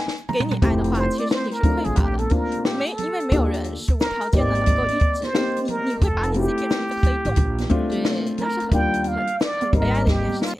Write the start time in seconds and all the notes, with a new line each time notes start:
Already playing: G#5
0.08 snare
0.17 shaker
0.29 A#5, mid tom, high conga, low conga, shaker
0.40 floor tom
0.51 floor tom, shaker
0.62 F1 A3 C4 E4 G4, kick, closed hi-hat, shaker
0.84 closed hi-hat, shaker
0.95 C5, closed hi-hat, shaker
1.18 D5, closed hi-hat, shaker
1.30 C5, snare, shaker
1.51 A#4, closed hi-hat, shaker
1.63 A3 C4 D4 F4, kick, closed hi-hat, low conga, shaker
1.84 A1 G#4, closed hi-hat, shaker
1.96 A#1 G4, kick, closed hi-hat, low conga, shaker
2.19 A4, closed hi-hat, high conga, shaker
2.30 A#3 C4 D4 F4 A#4, kick, closed hi-hat, shaker
2.52 closed hi-hat, high conga, shaker
2.65 G4, snare, shaker
2.87 A4, closed hi-hat, shaker
2.98 closed hi-hat, high conga, low conga, shaker
3.20 closed hi-hat, shaker
3.31 D#2 A#3 D4 F4 G4, kick, closed hi-hat, shaker
3.54 closed hi-hat, shaker
3.64 closed hi-hat, shaker
3.88 kick, closed hi-hat, shaker
4.00 A#4, snare, shaker
4.21 closed hi-hat, shaker
4.33 G#1 A#3 B3 D#4 G4 D5, kick, closed hi-hat, low conga, shaker
4.40 C4
4.55 closed hi-hat, shaker
4.66 kick, closed hi-hat, low conga, shaker
4.88 closed hi-hat, high conga, shaker
5.00 kick, closed hi-hat, shaker
5.22 C5, snare, closed hi-hat, high conga, shaker
5.33 A#3 B3 D#4 G4, snare, shaker
5.41 C4
5.57 closed hi-hat, shaker
5.68 A#4, closed hi-hat, high conga, low conga, shaker
5.90 closed hi-hat, shaker
6.02 F1 A4, kick, closed hi-hat, shaker
6.23 closed hi-hat, shaker
6.34 A3 C4 E4 F#4 G4, closed hi-hat, shaker
6.43 G4
6.58 closed hi-hat, shaker
6.70 snare, shaker
6.91 closed hi-hat, shaker
7.03 kick, closed hi-hat, low conga, shaker
7.25 A1, closed hi-hat, shaker
7.36 A#1, kick, closed hi-hat, low conga, shaker
7.58 snare, closed hi-hat, high conga, shaker
7.69 A3 C4 D4 F4, kick, closed hi-hat, shaker
7.91 closed hi-hat, high conga, shaker
8.05 snare, shaker
8.26 closed hi-hat, shaker
8.38 A#4, closed hi-hat, high conga, low conga, shaker
8.60 closed hi-hat, shaker
8.71 D#2 G3 A#3 D4 F4 G5, kick, closed hi-hat, shaker
8.94 closed hi-hat, shaker
9.04 closed hi-hat, high conga, shaker
9.08 F5
9.27 closed hi-hat, shaker
9.40 D5, snare, shaker
9.61 closed hi-hat, high conga, shaker
9.73 G#1 G3 A#3 C4 D#4 A#4, kick, closed hi-hat, low conga, shaker
9.94 closed hi-hat, shaker
10.07 G4, kick, snare, low conga, shaker
10.29 high conga, shaker
10.41 F4, snare, shaker